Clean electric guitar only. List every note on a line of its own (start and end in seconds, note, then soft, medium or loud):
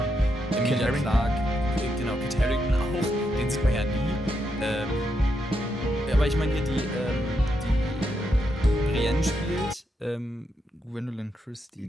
0.00 1.14 D#3 medium
0.00 0.51 G#3 medium
0.00 0.20 C4 medium
0.00 1.20 F#4 medium
0.20 0.82 C4 soft
0.51 1.13 G#3 medium
0.82 1.45 C4 medium
1.14 1.76 G#3 medium
1.45 2.06 C4 medium
1.76 3.01 G#3 medium
2.08 2.69 C4 medium
2.40 4.88 F4 medium
2.70 3.32 C4 medium
3.01 3.63 G#3 medium
3.33 3.70 C4 medium
3.64 4.25 G#3 medium
3.95 4.56 C#4 medium
4.26 5.50 G#3 medium
4.58 5.18 C#4 medium
4.89 6.20 F4 medium
5.20 5.81 C#4 medium
5.51 6.76 G#3 medium
5.82 6.20 C#4 medium
6.13 8.63 D#3 medium
6.44 7.06 C4 medium
6.76 8.01 A#3 medium
7.07 7.70 C4 medium
7.39 8.70 F#4 medium
7.70 8.31 C4 medium
8.01 8.98 A#3 soft
8.31 8.94 C4 soft
8.63 9.74 D#3 medium
8.95 9.74 C4 medium
9.26 9.74 A#3 medium
9.57 9.74 G#4 medium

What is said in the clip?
ja. Emilia Kit. Clark, äh, genau, Kit Harrington auch. Den sieht man ja nie. Ähm, aber ich meine hier, die, ähm, die äh, Brienne spielt, ähm, Gwendolyn Christie.